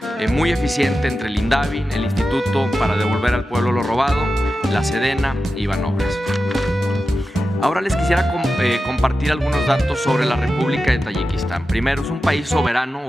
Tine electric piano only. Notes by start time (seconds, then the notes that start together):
Already playing: G3 C4 F4 A4
0.29 A3 D4 G4 B4
0.83 A3 D4 G4 B4
1.37 A3 D4 G4 B4
1.92 A3 D4 G4 D5
2.46 A3 D4 G4 B4
2.99 A3 D4 G4 D5
3.54 A3 D4 G4 B4
4.09 A3 D4 G4 B4
4.62 A3 D4 G4 D5
5.17 A3 D4 G4 B4
5.72 A3 D4 G4 D5
6.26 A3 D4 G4 B4
6.81 A3 D4 G4 B4
7.35 A3 D4 G4 B4
7.90 G3 C4 F4 A#4
8.44 G3 C4 F4 A#4
8.98 G3 C4 F4 A#4
9.51 G3 C4 F4 A#4
10.06 F#3 B3 E4 A4
10.61 F#3 B3 E4 A4
11.14 F#3 B3 E4 A4
11.96 E3 A3 D4 F#4
12.51 E3 A3 D4 F#4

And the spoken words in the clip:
muy eficiente entre el INDAVIN, el Instituto para devolver al pueblo lo robado, la Sedena y Banobras. Ahora les quisiera eh, compartir algunos datos sobre la República de Tayikistán. Primero, es un país soberano